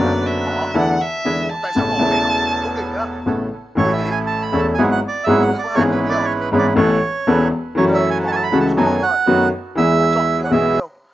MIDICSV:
0, 0, Header, 1, 5, 480
1, 0, Start_track
1, 0, Key_signature, 3, "major"
1, 0, Tempo, 500000
1, 1684, Time_signature, 4, 2, 24, 8
1, 10367, End_track
2, 0, Start_track
2, 0, Title_t, "Bandoneon"
2, 0, Program_c, 0, 23
2, 3623, Note_on_c, 0, 73, 93
2, 3772, Note_off_c, 0, 73, 0
2, 3775, Note_on_c, 0, 76, 88
2, 3928, Note_off_c, 0, 76, 0
2, 3949, Note_on_c, 0, 80, 95
2, 4020, Note_off_c, 0, 80, 0
2, 4098, Note_on_c, 0, 81, 108
2, 4246, Note_on_c, 0, 83, 102
2, 4250, Note_off_c, 0, 81, 0
2, 4399, Note_on_c, 0, 81, 84
2, 4421, Note_off_c, 0, 83, 0
2, 4477, Note_off_c, 0, 81, 0
2, 4554, Note_on_c, 0, 80, 93
2, 4633, Note_off_c, 0, 80, 0
2, 4723, Note_on_c, 0, 78, 97
2, 4800, Note_off_c, 0, 78, 0
2, 4877, Note_on_c, 0, 74, 98
2, 5032, Note_on_c, 0, 76, 102
2, 5041, Note_off_c, 0, 74, 0
2, 5205, Note_on_c, 0, 78, 92
2, 5216, Note_off_c, 0, 76, 0
2, 5362, Note_on_c, 0, 74, 86
2, 5382, Note_off_c, 0, 78, 0
2, 5518, Note_on_c, 0, 73, 105
2, 5523, Note_off_c, 0, 74, 0
2, 5597, Note_off_c, 0, 73, 0
2, 5677, Note_on_c, 0, 71, 84
2, 5756, Note_off_c, 0, 71, 0
2, 5852, Note_on_c, 0, 74, 94
2, 5996, Note_on_c, 0, 73, 92
2, 6008, Note_off_c, 0, 74, 0
2, 6075, Note_off_c, 0, 73, 0
2, 6151, Note_on_c, 0, 71, 83
2, 6231, Note_off_c, 0, 71, 0
2, 6320, Note_on_c, 0, 74, 82
2, 6398, Note_off_c, 0, 74, 0
2, 6498, Note_on_c, 0, 73, 84
2, 7180, Note_off_c, 0, 73, 0
2, 7460, Note_on_c, 0, 73, 96
2, 7532, Note_off_c, 0, 73, 0
2, 7627, Note_on_c, 0, 76, 90
2, 7771, Note_off_c, 0, 76, 0
2, 7781, Note_on_c, 0, 80, 99
2, 7852, Note_off_c, 0, 80, 0
2, 7945, Note_on_c, 0, 81, 109
2, 7979, Note_off_c, 0, 81, 0
2, 7989, Note_on_c, 0, 80, 104
2, 8022, Note_on_c, 0, 81, 105
2, 8023, Note_off_c, 0, 80, 0
2, 8094, Note_off_c, 0, 81, 0
2, 8094, Note_on_c, 0, 83, 102
2, 8244, Note_off_c, 0, 83, 0
2, 8259, Note_on_c, 0, 81, 87
2, 8330, Note_off_c, 0, 81, 0
2, 8424, Note_on_c, 0, 80, 93
2, 8666, Note_off_c, 0, 80, 0
2, 8668, Note_on_c, 0, 78, 101
2, 9106, Note_off_c, 0, 78, 0
2, 9384, Note_on_c, 0, 76, 115
2, 9992, Note_off_c, 0, 76, 0
2, 10027, Note_on_c, 0, 78, 74
2, 10093, Note_off_c, 0, 78, 0
2, 10099, Note_on_c, 0, 76, 96
2, 10367, Note_off_c, 0, 76, 0
2, 10367, End_track
3, 0, Start_track
3, 0, Title_t, "Violin"
3, 0, Program_c, 1, 40
3, 0, Note_on_c, 1, 74, 89
3, 250, Note_on_c, 1, 76, 81
3, 264, Note_off_c, 1, 74, 0
3, 725, Note_on_c, 1, 78, 93
3, 740, Note_off_c, 1, 76, 0
3, 975, Note_on_c, 1, 76, 102
3, 990, Note_off_c, 1, 78, 0
3, 1430, Note_on_c, 1, 81, 110
3, 1444, Note_off_c, 1, 76, 0
3, 3124, Note_off_c, 1, 81, 0
3, 10367, End_track
4, 0, Start_track
4, 0, Title_t, "Bandoneon"
4, 0, Program_c, 2, 23
4, 0, Note_on_c, 2, 62, 86
4, 1, Note_on_c, 2, 66, 76
4, 3, Note_on_c, 2, 71, 93
4, 684, Note_off_c, 2, 62, 0
4, 685, Note_off_c, 2, 66, 0
4, 686, Note_off_c, 2, 71, 0
4, 709, Note_on_c, 2, 64, 76
4, 713, Note_on_c, 2, 62, 78
4, 716, Note_on_c, 2, 69, 84
4, 918, Note_off_c, 2, 64, 0
4, 920, Note_off_c, 2, 62, 0
4, 921, Note_off_c, 2, 69, 0
4, 1198, Note_on_c, 2, 62, 50
4, 1200, Note_on_c, 2, 64, 54
4, 1201, Note_on_c, 2, 68, 57
4, 1402, Note_off_c, 2, 62, 0
4, 1403, Note_off_c, 2, 64, 0
4, 1404, Note_off_c, 2, 68, 0
4, 1683, Note_on_c, 2, 59, 51
4, 1683, Note_on_c, 2, 61, 47
4, 1688, Note_on_c, 2, 69, 56
4, 1885, Note_off_c, 2, 59, 0
4, 1885, Note_off_c, 2, 61, 0
4, 1887, Note_off_c, 2, 69, 0
4, 1918, Note_on_c, 2, 59, 78
4, 1918, Note_on_c, 2, 69, 83
4, 1919, Note_on_c, 2, 61, 74
4, 3067, Note_off_c, 2, 69, 0
4, 3068, Note_off_c, 2, 59, 0
4, 3068, Note_off_c, 2, 61, 0
4, 3129, Note_on_c, 2, 59, 52
4, 3132, Note_on_c, 2, 69, 56
4, 3133, Note_on_c, 2, 61, 49
4, 3335, Note_off_c, 2, 59, 0
4, 3337, Note_off_c, 2, 61, 0
4, 3337, Note_off_c, 2, 69, 0
4, 3617, Note_on_c, 2, 61, 68
4, 3617, Note_on_c, 2, 64, 68
4, 3618, Note_on_c, 2, 69, 89
4, 4308, Note_off_c, 2, 61, 0
4, 4308, Note_off_c, 2, 64, 0
4, 4309, Note_off_c, 2, 69, 0
4, 4340, Note_on_c, 2, 61, 85
4, 4341, Note_on_c, 2, 64, 74
4, 4342, Note_on_c, 2, 69, 88
4, 4545, Note_off_c, 2, 61, 0
4, 4546, Note_off_c, 2, 64, 0
4, 4547, Note_off_c, 2, 69, 0
4, 4588, Note_on_c, 2, 56, 76
4, 4590, Note_on_c, 2, 64, 81
4, 4591, Note_on_c, 2, 66, 71
4, 4592, Note_on_c, 2, 68, 85
4, 4790, Note_off_c, 2, 56, 0
4, 4791, Note_off_c, 2, 64, 0
4, 4791, Note_off_c, 2, 66, 0
4, 4792, Note_off_c, 2, 68, 0
4, 5066, Note_on_c, 2, 56, 82
4, 5070, Note_on_c, 2, 68, 87
4, 5071, Note_on_c, 2, 64, 73
4, 5073, Note_on_c, 2, 66, 77
4, 5269, Note_off_c, 2, 56, 0
4, 5271, Note_off_c, 2, 68, 0
4, 5272, Note_off_c, 2, 64, 0
4, 5273, Note_off_c, 2, 66, 0
4, 5547, Note_on_c, 2, 56, 83
4, 5550, Note_on_c, 2, 61, 74
4, 5550, Note_on_c, 2, 64, 74
4, 5552, Note_on_c, 2, 71, 95
4, 6231, Note_off_c, 2, 56, 0
4, 6233, Note_off_c, 2, 61, 0
4, 6233, Note_off_c, 2, 64, 0
4, 6233, Note_off_c, 2, 71, 0
4, 6262, Note_on_c, 2, 56, 81
4, 6264, Note_on_c, 2, 61, 83
4, 6264, Note_on_c, 2, 64, 78
4, 6264, Note_on_c, 2, 71, 100
4, 6466, Note_off_c, 2, 56, 0
4, 6467, Note_off_c, 2, 61, 0
4, 6467, Note_off_c, 2, 64, 0
4, 6467, Note_off_c, 2, 71, 0
4, 6502, Note_on_c, 2, 61, 92
4, 6506, Note_on_c, 2, 69, 83
4, 6508, Note_on_c, 2, 71, 83
4, 6705, Note_off_c, 2, 61, 0
4, 6707, Note_off_c, 2, 69, 0
4, 6708, Note_off_c, 2, 71, 0
4, 6979, Note_on_c, 2, 61, 91
4, 6982, Note_on_c, 2, 69, 80
4, 6982, Note_on_c, 2, 71, 97
4, 7182, Note_off_c, 2, 61, 0
4, 7183, Note_off_c, 2, 71, 0
4, 7184, Note_off_c, 2, 69, 0
4, 7451, Note_on_c, 2, 64, 84
4, 7454, Note_on_c, 2, 66, 72
4, 7455, Note_on_c, 2, 69, 97
4, 8135, Note_off_c, 2, 64, 0
4, 8137, Note_off_c, 2, 66, 0
4, 8137, Note_off_c, 2, 69, 0
4, 8170, Note_on_c, 2, 64, 80
4, 8175, Note_on_c, 2, 66, 73
4, 8176, Note_on_c, 2, 69, 94
4, 8374, Note_off_c, 2, 64, 0
4, 8376, Note_off_c, 2, 66, 0
4, 8377, Note_off_c, 2, 69, 0
4, 8408, Note_on_c, 2, 54, 75
4, 8410, Note_on_c, 2, 59, 76
4, 8413, Note_on_c, 2, 63, 78
4, 8413, Note_on_c, 2, 69, 84
4, 8612, Note_off_c, 2, 54, 0
4, 8614, Note_off_c, 2, 59, 0
4, 8615, Note_off_c, 2, 63, 0
4, 8615, Note_off_c, 2, 69, 0
4, 8888, Note_on_c, 2, 59, 84
4, 8889, Note_on_c, 2, 54, 89
4, 8889, Note_on_c, 2, 69, 97
4, 8891, Note_on_c, 2, 63, 76
4, 9091, Note_off_c, 2, 59, 0
4, 9092, Note_off_c, 2, 54, 0
4, 9092, Note_off_c, 2, 69, 0
4, 9093, Note_off_c, 2, 63, 0
4, 9371, Note_on_c, 2, 59, 78
4, 9374, Note_on_c, 2, 64, 69
4, 9377, Note_on_c, 2, 68, 78
4, 10055, Note_off_c, 2, 59, 0
4, 10057, Note_off_c, 2, 64, 0
4, 10058, Note_off_c, 2, 68, 0
4, 10094, Note_on_c, 2, 59, 80
4, 10094, Note_on_c, 2, 64, 75
4, 10100, Note_on_c, 2, 68, 88
4, 10367, Note_off_c, 2, 59, 0
4, 10367, Note_off_c, 2, 64, 0
4, 10367, Note_off_c, 2, 68, 0
4, 10367, End_track
5, 0, Start_track
5, 0, Title_t, "Upright piano"
5, 0, Program_c, 3, 0
5, 0, Note_on_c, 3, 30, 83
5, 0, Note_on_c, 3, 42, 82
5, 0, Note_on_c, 3, 50, 71
5, 0, Note_on_c, 3, 54, 61
5, 0, Note_on_c, 3, 59, 70
5, 4, Note_on_c, 3, 66, 88
5, 667, Note_off_c, 3, 50, 0
5, 675, Note_off_c, 3, 54, 0
5, 676, Note_off_c, 3, 42, 0
5, 677, Note_off_c, 3, 30, 0
5, 681, Note_off_c, 3, 59, 0
5, 687, Note_off_c, 3, 66, 0
5, 711, Note_on_c, 3, 40, 90
5, 712, Note_on_c, 3, 50, 74
5, 714, Note_on_c, 3, 52, 83
5, 715, Note_on_c, 3, 57, 66
5, 717, Note_on_c, 3, 59, 67
5, 719, Note_on_c, 3, 64, 83
5, 919, Note_off_c, 3, 40, 0
5, 919, Note_off_c, 3, 50, 0
5, 920, Note_off_c, 3, 52, 0
5, 921, Note_off_c, 3, 57, 0
5, 922, Note_off_c, 3, 59, 0
5, 923, Note_off_c, 3, 64, 0
5, 1197, Note_on_c, 3, 40, 53
5, 1198, Note_on_c, 3, 50, 53
5, 1199, Note_on_c, 3, 56, 47
5, 1202, Note_on_c, 3, 59, 49
5, 1203, Note_on_c, 3, 64, 52
5, 1206, Note_on_c, 3, 52, 56
5, 1402, Note_off_c, 3, 40, 0
5, 1402, Note_off_c, 3, 50, 0
5, 1403, Note_off_c, 3, 56, 0
5, 1404, Note_off_c, 3, 59, 0
5, 1405, Note_off_c, 3, 64, 0
5, 1406, Note_off_c, 3, 52, 0
5, 1679, Note_on_c, 3, 49, 43
5, 1685, Note_on_c, 3, 57, 41
5, 1686, Note_on_c, 3, 59, 42
5, 1688, Note_on_c, 3, 45, 50
5, 1693, Note_on_c, 3, 33, 55
5, 1693, Note_on_c, 3, 64, 51
5, 1881, Note_off_c, 3, 49, 0
5, 1886, Note_off_c, 3, 57, 0
5, 1886, Note_off_c, 3, 59, 0
5, 1887, Note_off_c, 3, 45, 0
5, 1890, Note_off_c, 3, 33, 0
5, 1890, Note_off_c, 3, 64, 0
5, 1895, Note_on_c, 3, 49, 68
5, 1907, Note_on_c, 3, 57, 60
5, 1911, Note_on_c, 3, 40, 90
5, 1912, Note_on_c, 3, 28, 86
5, 1921, Note_on_c, 3, 59, 71
5, 1932, Note_on_c, 3, 64, 74
5, 3056, Note_off_c, 3, 49, 0
5, 3062, Note_off_c, 3, 57, 0
5, 3064, Note_off_c, 3, 28, 0
5, 3064, Note_off_c, 3, 40, 0
5, 3069, Note_off_c, 3, 59, 0
5, 3074, Note_off_c, 3, 64, 0
5, 3130, Note_on_c, 3, 33, 56
5, 3131, Note_on_c, 3, 45, 57
5, 3131, Note_on_c, 3, 57, 45
5, 3131, Note_on_c, 3, 64, 49
5, 3134, Note_on_c, 3, 49, 47
5, 3135, Note_on_c, 3, 59, 46
5, 3336, Note_off_c, 3, 33, 0
5, 3336, Note_off_c, 3, 45, 0
5, 3336, Note_off_c, 3, 57, 0
5, 3336, Note_off_c, 3, 64, 0
5, 3338, Note_off_c, 3, 49, 0
5, 3338, Note_off_c, 3, 59, 0
5, 3603, Note_on_c, 3, 52, 70
5, 3616, Note_on_c, 3, 57, 67
5, 3619, Note_on_c, 3, 33, 80
5, 3624, Note_on_c, 3, 45, 83
5, 3626, Note_on_c, 3, 61, 63
5, 3639, Note_on_c, 3, 69, 79
5, 4301, Note_off_c, 3, 52, 0
5, 4308, Note_off_c, 3, 57, 0
5, 4310, Note_off_c, 3, 33, 0
5, 4312, Note_off_c, 3, 45, 0
5, 4313, Note_off_c, 3, 61, 0
5, 4319, Note_off_c, 3, 69, 0
5, 4339, Note_on_c, 3, 52, 69
5, 4343, Note_on_c, 3, 40, 77
5, 4344, Note_on_c, 3, 57, 62
5, 4348, Note_on_c, 3, 28, 79
5, 4348, Note_on_c, 3, 61, 66
5, 4349, Note_on_c, 3, 69, 82
5, 4545, Note_off_c, 3, 52, 0
5, 4547, Note_off_c, 3, 40, 0
5, 4548, Note_off_c, 3, 57, 0
5, 4549, Note_off_c, 3, 28, 0
5, 4550, Note_off_c, 3, 61, 0
5, 4550, Note_off_c, 3, 69, 0
5, 4592, Note_on_c, 3, 44, 87
5, 4593, Note_on_c, 3, 54, 66
5, 4594, Note_on_c, 3, 32, 85
5, 4594, Note_on_c, 3, 64, 71
5, 4595, Note_on_c, 3, 59, 65
5, 4596, Note_on_c, 3, 68, 78
5, 4792, Note_off_c, 3, 44, 0
5, 4792, Note_off_c, 3, 54, 0
5, 4793, Note_off_c, 3, 32, 0
5, 4793, Note_off_c, 3, 59, 0
5, 4793, Note_off_c, 3, 64, 0
5, 4794, Note_off_c, 3, 68, 0
5, 5055, Note_on_c, 3, 44, 96
5, 5059, Note_on_c, 3, 54, 75
5, 5060, Note_on_c, 3, 32, 92
5, 5060, Note_on_c, 3, 68, 86
5, 5061, Note_on_c, 3, 59, 72
5, 5065, Note_on_c, 3, 64, 71
5, 5266, Note_off_c, 3, 54, 0
5, 5266, Note_off_c, 3, 68, 0
5, 5267, Note_off_c, 3, 32, 0
5, 5267, Note_off_c, 3, 59, 0
5, 5268, Note_off_c, 3, 44, 0
5, 5269, Note_off_c, 3, 64, 0
5, 5521, Note_on_c, 3, 44, 79
5, 5527, Note_on_c, 3, 52, 72
5, 5535, Note_off_c, 3, 44, 0
5, 5538, Note_on_c, 3, 59, 75
5, 5541, Note_on_c, 3, 44, 87
5, 5543, Note_on_c, 3, 32, 85
5, 5553, Note_on_c, 3, 61, 69
5, 5562, Note_on_c, 3, 68, 85
5, 6221, Note_off_c, 3, 52, 0
5, 6227, Note_off_c, 3, 59, 0
5, 6228, Note_off_c, 3, 44, 0
5, 6229, Note_off_c, 3, 32, 0
5, 6234, Note_off_c, 3, 61, 0
5, 6239, Note_off_c, 3, 68, 0
5, 6257, Note_on_c, 3, 44, 89
5, 6259, Note_on_c, 3, 52, 63
5, 6261, Note_on_c, 3, 32, 83
5, 6264, Note_on_c, 3, 61, 67
5, 6265, Note_on_c, 3, 59, 63
5, 6267, Note_on_c, 3, 68, 72
5, 6465, Note_off_c, 3, 32, 0
5, 6465, Note_off_c, 3, 52, 0
5, 6466, Note_off_c, 3, 44, 0
5, 6467, Note_off_c, 3, 61, 0
5, 6468, Note_off_c, 3, 59, 0
5, 6468, Note_off_c, 3, 68, 0
5, 6487, Note_on_c, 3, 45, 91
5, 6487, Note_on_c, 3, 52, 81
5, 6489, Note_on_c, 3, 59, 70
5, 6494, Note_on_c, 3, 69, 90
5, 6495, Note_on_c, 3, 61, 68
5, 6496, Note_on_c, 3, 33, 101
5, 6698, Note_off_c, 3, 45, 0
5, 6698, Note_off_c, 3, 52, 0
5, 6699, Note_off_c, 3, 59, 0
5, 6701, Note_off_c, 3, 69, 0
5, 6702, Note_off_c, 3, 33, 0
5, 6702, Note_off_c, 3, 61, 0
5, 6981, Note_on_c, 3, 28, 94
5, 6983, Note_on_c, 3, 40, 94
5, 6983, Note_on_c, 3, 59, 72
5, 6984, Note_on_c, 3, 52, 84
5, 6984, Note_on_c, 3, 69, 84
5, 6987, Note_on_c, 3, 61, 73
5, 7183, Note_off_c, 3, 28, 0
5, 7184, Note_off_c, 3, 40, 0
5, 7184, Note_off_c, 3, 59, 0
5, 7184, Note_off_c, 3, 69, 0
5, 7185, Note_off_c, 3, 52, 0
5, 7186, Note_off_c, 3, 61, 0
5, 7440, Note_on_c, 3, 52, 77
5, 7452, Note_on_c, 3, 57, 73
5, 7463, Note_on_c, 3, 54, 99
5, 7465, Note_on_c, 3, 42, 90
5, 7465, Note_on_c, 3, 61, 68
5, 7486, Note_on_c, 3, 66, 88
5, 8130, Note_off_c, 3, 52, 0
5, 8136, Note_off_c, 3, 57, 0
5, 8141, Note_off_c, 3, 54, 0
5, 8142, Note_off_c, 3, 42, 0
5, 8143, Note_off_c, 3, 61, 0
5, 8153, Note_off_c, 3, 66, 0
5, 8177, Note_on_c, 3, 52, 71
5, 8179, Note_on_c, 3, 57, 69
5, 8183, Note_on_c, 3, 49, 86
5, 8187, Note_on_c, 3, 37, 85
5, 8189, Note_on_c, 3, 61, 64
5, 8189, Note_on_c, 3, 66, 76
5, 8377, Note_off_c, 3, 52, 0
5, 8378, Note_off_c, 3, 57, 0
5, 8381, Note_off_c, 3, 49, 0
5, 8382, Note_off_c, 3, 37, 0
5, 8383, Note_off_c, 3, 61, 0
5, 8383, Note_off_c, 3, 66, 0
5, 8420, Note_on_c, 3, 42, 93
5, 8421, Note_on_c, 3, 57, 71
5, 8424, Note_on_c, 3, 54, 92
5, 8425, Note_on_c, 3, 51, 71
5, 8425, Note_on_c, 3, 66, 84
5, 8429, Note_on_c, 3, 59, 70
5, 8618, Note_off_c, 3, 42, 0
5, 8619, Note_off_c, 3, 57, 0
5, 8620, Note_off_c, 3, 54, 0
5, 8621, Note_off_c, 3, 51, 0
5, 8621, Note_off_c, 3, 66, 0
5, 8623, Note_off_c, 3, 59, 0
5, 8899, Note_on_c, 3, 57, 68
5, 8900, Note_on_c, 3, 54, 90
5, 8901, Note_on_c, 3, 51, 73
5, 8902, Note_on_c, 3, 42, 98
5, 8905, Note_on_c, 3, 59, 75
5, 8905, Note_on_c, 3, 66, 89
5, 9097, Note_off_c, 3, 54, 0
5, 9097, Note_off_c, 3, 57, 0
5, 9098, Note_off_c, 3, 42, 0
5, 9098, Note_off_c, 3, 51, 0
5, 9100, Note_off_c, 3, 59, 0
5, 9100, Note_off_c, 3, 66, 0
5, 9364, Note_on_c, 3, 52, 78
5, 9376, Note_on_c, 3, 56, 71
5, 9379, Note_off_c, 3, 52, 0
5, 9384, Note_on_c, 3, 40, 85
5, 9388, Note_on_c, 3, 52, 87
5, 9391, Note_on_c, 3, 59, 65
5, 9405, Note_on_c, 3, 68, 77
5, 10058, Note_off_c, 3, 52, 0
5, 10058, Note_off_c, 3, 56, 0
5, 10062, Note_off_c, 3, 40, 0
5, 10065, Note_off_c, 3, 59, 0
5, 10072, Note_off_c, 3, 68, 0
5, 10072, Note_on_c, 3, 52, 61
5, 10089, Note_on_c, 3, 35, 83
5, 10092, Note_on_c, 3, 56, 64
5, 10094, Note_on_c, 3, 47, 72
5, 10100, Note_on_c, 3, 59, 57
5, 10114, Note_on_c, 3, 68, 74
5, 10367, Note_off_c, 3, 35, 0
5, 10367, Note_off_c, 3, 47, 0
5, 10367, Note_off_c, 3, 52, 0
5, 10367, Note_off_c, 3, 56, 0
5, 10367, Note_off_c, 3, 59, 0
5, 10367, Note_off_c, 3, 68, 0
5, 10367, End_track
0, 0, End_of_file